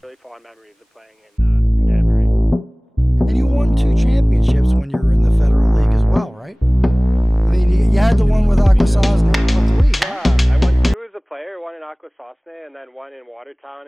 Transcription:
1.38 2.51 A1 medium
2.52 low bongo soft
2.97 3.58 B1 medium
3.21 low bongo medium
3.57 4.46 A1 medium
4.48 4.78 B1 medium
4.48 low bongo soft
4.94 low bongo soft
5.02 6.15 A1 medium
6.16 low bongo soft
6.61 7.22 B1 medium
6.84 low bongo medium
7.20 8.10 A1 medium
8.12 8.22 B1 medium
8.12 low bongo soft
8.20 8.42 E1 medium
8.44 8.65 E1 medium
8.58 low bongo soft
8.66 9.79 A1 medium
8.66 kick loud
8.80 low bongo medium
9.03 closed hi-hat medium
9.03 low bongo medium
9.34 finger snap loud
9.48 closed hi-hat medium
9.80 kick loud
9.94 closed hi-hat medium
10.02 finger snap medium
10.25 10.86 B1 medium
10.25 closed hi-hat soft
10.25 low bongo medium
10.39 closed hi-hat medium
10.62 closed hi-hat soft
10.62 low bongo medium
10.85 10.94 A1 medium
10.85 closed hi-hat medium
10.85 low bongo medium

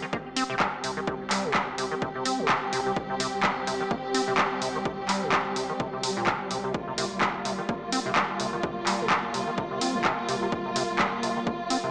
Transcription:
0.00 0.06 D#3 medium
0.00 11.91 G3 medium
0.00 6.70 C4 medium
0.00 6.73 G4 medium
0.13 0.17 A#3 medium
0.13 kick loud
0.26 0.35 G1 medium
0.36 0.44 C4 loud
0.36 open hi-hat loud
0.50 0.59 A#1 medium
0.50 0.55 C3 loud
0.60 0.67 G3 medium
0.60 kick loud
0.60 clap loud
0.84 1.04 C2 medium
0.84 0.91 C3 medium
0.84 open hi-hat medium
0.97 1.00 D#3 medium
1.07 1.41 C2 loud
1.07 1.15 C3 medium
1.07 kick loud
1.30 1.46 G3 medium
1.30 clap medium
1.30 open hi-hat loud
1.44 1.76 C2 medium
1.44 1.53 C3 medium
1.54 1.62 G3 medium
1.54 kick loud
1.54 clap loud
1.78 1.90 C2 loud
1.78 1.86 C3 medium
1.78 open hi-hat medium
1.92 1.95 D#3 medium
2.02 2.09 C3 medium
2.02 kick loud
2.15 2.24 G1 medium
2.15 2.24 C3 medium
2.25 2.40 C4 medium
2.25 open hi-hat loud
2.39 2.48 A#1 medium
2.39 2.47 C3 medium
2.49 2.56 C3 loud
2.49 kick loud
2.49 clap loud
2.73 2.93 C2 loud
2.73 2.80 C3 loud
2.73 open hi-hat medium
2.86 2.92 C3 medium
2.96 3.30 C2 loud
2.96 kick loud
3.10 3.15 C3 medium
3.20 3.27 C3 loud
3.20 open hi-hat loud
3.33 3.65 C2 medium
3.43 3.51 G3 medium
3.43 kick loud
3.43 clap loud
3.67 3.78 C2 loud
3.67 3.75 C3 medium
3.67 open hi-hat medium
3.81 3.84 D#3 medium
3.91 3.95 A#3 medium
3.91 kick loud
4.04 4.13 G1 medium
4.14 4.22 C4 loud
4.14 open hi-hat loud
4.28 4.36 A#1 medium
4.28 4.33 C3 loud
4.38 4.45 G3 medium
4.38 kick loud
4.38 clap loud
4.62 4.82 C2 loud
4.62 4.69 C3 medium
4.62 open hi-hat loud
4.75 4.78 D#3 medium
4.85 5.19 C2 loud
4.85 4.93 C3 medium
4.85 kick loud
5.08 5.24 G3 medium
5.08 clap medium
5.08 open hi-hat loud
5.22 5.54 C2 medium
5.22 5.31 C3 medium
5.32 5.40 G3 medium
5.32 kick loud
5.32 clap loud
5.56 5.68 C2 loud
5.56 5.63 C3 medium
5.56 open hi-hat medium
5.70 5.73 D#3 medium
5.80 5.87 C3 medium
5.80 kick loud
5.93 6.02 G1 medium
5.93 6.02 C3 medium
6.03 6.11 C3 medium
6.03 open hi-hat loud
6.17 6.26 A#1 medium
6.17 6.28 A#2 loud
6.27 6.38 C3 medium
6.27 kick loud
6.27 clap loud
6.51 6.71 C2 loud
6.51 6.58 C3 medium
6.51 open hi-hat medium
6.64 6.73 C3 medium
6.74 7.08 C2 loud
6.74 11.91 A#3 medium
6.74 11.91 F4 medium
6.74 kick loud
6.88 6.93 C3 medium
6.98 7.05 C3 loud
6.98 open hi-hat loud
7.11 7.43 C2 medium
7.21 7.29 G3 medium
7.21 kick loud
7.21 clap loud
7.45 7.57 C2 loud
7.45 7.53 C3 medium
7.45 open hi-hat medium
7.59 7.62 D#3 medium
7.69 7.73 A#3 medium
7.69 kick loud
7.82 7.91 G1 medium
7.92 8.00 C4 loud
7.92 open hi-hat loud
8.06 8.15 A#1 medium
8.06 8.11 C3 loud
8.16 8.23 G3 medium
8.16 kick loud
8.16 clap loud
8.40 8.60 C2 loud
8.40 8.47 C3 medium
8.40 open hi-hat medium
8.53 8.56 D#3 medium
8.63 8.97 C2 loud
8.63 8.71 C3 medium
8.63 kick loud
8.86 9.02 G3 medium
8.86 clap medium
8.86 open hi-hat loud
9.00 9.32 C2 medium
9.00 9.09 C3 medium
9.10 9.18 G3 medium
9.10 kick loud
9.10 clap loud
9.34 9.45 C2 loud
9.34 9.41 C3 medium
9.34 open hi-hat medium
9.47 9.51 D#3 medium
9.58 9.65 C3 medium
9.58 kick loud
9.71 9.80 G1 medium
9.71 9.80 C3 medium
9.81 9.96 C4 medium
9.81 open hi-hat loud
9.95 10.03 A#1 medium
9.95 10.03 C3 medium
10.04 10.12 C3 loud
10.04 kick loud
10.04 clap loud
10.29 10.49 C2 medium
10.29 10.36 C3 loud
10.29 open hi-hat medium
10.42 10.48 C3 medium
10.52 10.86 C2 loud
10.52 kick loud
10.66 10.71 C3 medium
10.76 10.83 C3 loud
10.76 open hi-hat loud
10.89 11.21 C2 medium
10.99 11.07 G3 medium
10.99 kick loud
10.99 clap loud
11.23 11.34 C2 loud
11.23 11.30 C3 medium
11.23 open hi-hat medium
11.37 11.40 D#3 medium
11.47 11.51 A#3 medium
11.47 kick loud
11.60 11.69 G1 medium
11.70 11.78 C4 loud
11.70 open hi-hat medium
11.84 11.91 A#1 medium
11.84 11.89 C3 loud

